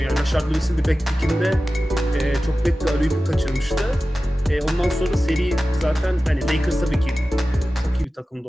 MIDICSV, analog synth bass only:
0, 0, Header, 1, 2, 480
1, 0, Start_track
1, 0, Key_signature, 2, "minor"
1, 0, Tempo, 451128
1, 1623, Time_signature, 4, 2, 24, 8
1, 8558, End_track
2, 0, Start_track
2, 0, Title_t, "Analog synth bass"
2, 0, Program_c, 0, 38
2, 101, Note_on_c, 0, 35, 106
2, 394, Note_off_c, 0, 35, 0
2, 419, Note_on_c, 0, 35, 102
2, 627, Note_off_c, 0, 35, 0
2, 659, Note_on_c, 0, 35, 105
2, 1006, Note_off_c, 0, 35, 0
2, 1061, Note_on_c, 0, 35, 92
2, 1354, Note_off_c, 0, 35, 0
2, 1382, Note_on_c, 0, 45, 89
2, 1588, Note_off_c, 0, 45, 0
2, 1621, Note_on_c, 0, 33, 96
2, 1967, Note_off_c, 0, 33, 0
2, 2024, Note_on_c, 0, 33, 103
2, 2315, Note_off_c, 0, 33, 0
2, 2342, Note_on_c, 0, 33, 102
2, 2548, Note_off_c, 0, 33, 0
2, 2582, Note_on_c, 0, 33, 100
2, 2927, Note_off_c, 0, 33, 0
2, 2982, Note_on_c, 0, 33, 90
2, 3275, Note_off_c, 0, 33, 0
2, 3302, Note_on_c, 0, 42, 88
2, 3508, Note_off_c, 0, 42, 0
2, 3541, Note_on_c, 0, 30, 94
2, 3887, Note_off_c, 0, 30, 0
2, 3941, Note_on_c, 0, 30, 103
2, 4234, Note_off_c, 0, 30, 0
2, 4262, Note_on_c, 0, 30, 100
2, 4468, Note_off_c, 0, 30, 0
2, 4503, Note_on_c, 0, 30, 101
2, 4848, Note_off_c, 0, 30, 0
2, 4901, Note_on_c, 0, 30, 89
2, 5194, Note_off_c, 0, 30, 0
2, 5222, Note_on_c, 0, 28, 94
2, 5428, Note_off_c, 0, 28, 0
2, 5461, Note_on_c, 0, 35, 99
2, 5807, Note_off_c, 0, 35, 0
2, 5862, Note_on_c, 0, 35, 103
2, 6154, Note_off_c, 0, 35, 0
2, 6183, Note_on_c, 0, 35, 105
2, 6389, Note_off_c, 0, 35, 0
2, 6423, Note_on_c, 0, 35, 105
2, 6768, Note_off_c, 0, 35, 0
2, 6823, Note_on_c, 0, 35, 88
2, 7115, Note_off_c, 0, 35, 0
2, 7143, Note_on_c, 0, 30, 88
2, 7349, Note_off_c, 0, 30, 0
2, 7381, Note_on_c, 0, 35, 99
2, 7727, Note_off_c, 0, 35, 0
2, 7783, Note_on_c, 0, 35, 104
2, 8075, Note_off_c, 0, 35, 0
2, 8103, Note_on_c, 0, 35, 104
2, 8309, Note_off_c, 0, 35, 0
2, 8343, Note_on_c, 0, 35, 105
2, 8558, Note_off_c, 0, 35, 0
2, 8558, End_track
0, 0, End_of_file